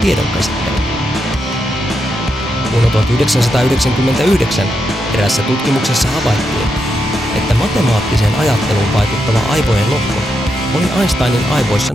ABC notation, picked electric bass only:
X:1
M:4/4
L:1/8
Q:1/4=161
K:Dmix
V:1 name="Picked electric bass" clef=bass
D,,, A,,, D,,, C,, D,,, D,,, A,,, C,, | C,, G,,, C,, A,,, C,, C,, G,,, A,,, | G,,, D,,, G,,, E,,, G,,, G,,, D,, A,,, | A,,, E,,, A,,, G,,, z4 |
D,,, D,,, D,,, D,,, D,,, D,,, D,,, D,,, | D,,,2 D,,, D,,, D,,, D,,, C,, D,,, | C,, C,, C,, C,, C,, C,, C,, C,, | C,,2 C,, C,, C,, C,, A,,, C,, |]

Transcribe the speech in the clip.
tiedonkäsittelyn. Vuonna 1999 erässä tutkimuksessa havaittiin, että matemaattiseen ajatteluun vaikuttava aivojen lohko oli Einsteinin aivoissa